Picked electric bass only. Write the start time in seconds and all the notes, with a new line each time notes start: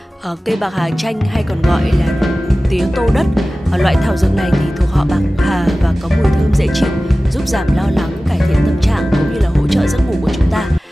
1.64 D2
1.93 D2
2.37 muted picked electric bass stroke
2.50 C2
3.08 D2
3.66 F2
3.81 D#2
3.95 D2
4.23 G2
4.52 D3
4.81 muted picked electric bass stroke
4.95 D3
5.10 G2
5.68 muted picked electric bass stroke
5.81 F2
6.10 D#2
6.25 D2
6.53 D2
6.97 muted picked electric bass stroke
7.11 C2
7.69 D2
8.26 F2
8.40 D#2
8.55 D2
8.83 G2
9.12 D3
9.41 muted picked electric bass stroke
9.55 D3
9.70 G2
10.27 muted picked electric bass stroke
10.41 F2
10.70 D#2